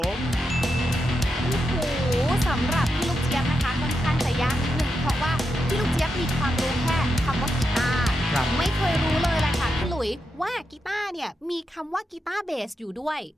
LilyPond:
<<
  \new Staff \with { instrumentName = "Distorted electric guitar" } { \clef bass \time 4/4 \tempo 4 = 101 <e, b,>16 <e, b,>16 <f, c>16 <e, b,>16 <e, b,>16 <e, b,>16 <e, b,>16 <e, b,>16 <e, b,>16 <e, b,>16 <e, b,>16 <e, b,>16 <f, c>16 <e, b,>16 <e, b,>16 <e, b,>16 | <e, b,>16 <e, b,>16 <e, b,>16 <gis, dis>16 <e, b,>16 <e, b,>16 <e, b,>16 <e, b,>16 <a, e>16 <e, b,>16 <e, b,>16 <e, b,>16 <e, b,>16 <e, b,>16 <e, b,>16 <e, b,>16 | <e, b,>16 <e, b,>16 <f, c>16 <e, b,>16 <e, b,>16 <e, b,>16 <e, b,>16 <e, b,>16 <e, b,>16 <e, b,>16 <e, b,>16 <e, b,>16 <f, c>16 <e, b,>16 <e, b,>16 <e, b,>16 | <e, b,>16 <e, b,>16 <e, b,>16 <gis, dis>16 <e, b,>16 <e, b,>16 <f, c>16 <a, e>16 <e, b, e>8 <gis, dis gis>8 <e, b,>16 <f, c>16 <gis, dis>16 <a, e>16 |
<e, b, e>8 r2. r8 | }
  \new Staff \with { instrumentName = "Fingered electric bass" } { \clef bass \time 4/4 e,,16 e,,16 f,,16 e,,16 e,,16 e,,16 e,,16 e,,16 e,,16 e,,16 e,,16 e,,16 f,,16 e,,16 e,,16 e,,16 | e,,16 e,,16 e,,16 gis,,16 e,,16 e,,16 e,,16 e,,16 a,,16 e,,16 e,,16 e,,16 e,,16 e,,16 e,,16 e,,16 | e,,16 e,,16 f,,16 e,,16 e,,16 e,,16 e,,16 e,,16 e,,16 e,,16 e,,16 e,,16 f,,16 e,,16 e,,16 e,,16 | e,,16 e,,16 e,,16 gis,,16 e,,16 e,,16 f,,16 a,,16 e,,8 gis,,8 e,,16 f,,16 gis,,16 a,,16 |
e,,8 r2. r8 | }
  \new DrumStaff \with { instrumentName = "Drums" } \drummode { \time 4/4 <bd cymr>8 <bd cymr>8 <cymr sn>8 cymr8 <bd cymr>8 cymr8 <cymr sn>8 cymr8 | <bd cymr>8 cymr16 bd16 <cymr sn>8 cymr8 <bd cymr>8 cymr8 <cymr sn>8 cymr8 | <bd cymr>8 <bd cymr>8 <cymr sn>8 cymr8 <bd cymr>8 cymr8 <cymr sn>8 cymr8 | <bd cymr>8 cymr16 bd16 <cymr sn>8 <bd cymr>8 cymr8 <bd cymr>8 tommh16 toml16 bd16 tomfh16 |
<rb sn tomfh>4 r4 r4 r4 | }
>>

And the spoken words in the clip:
มโอ้โหสำหรับพี่ลูกเจี๊ยบนะคะ ค่อนข้างจะยากนิดนึง เพราะว่าพี่ลูกเจี๊ยบมีความรู้แค่คำว่ากีตาร์ครับไม่เคยรู้เลยแหละค่ะ พี่หลุยว่ากีตาร์เนี่ยมีคำว่ากีตาร์เบสอยู่ด้วย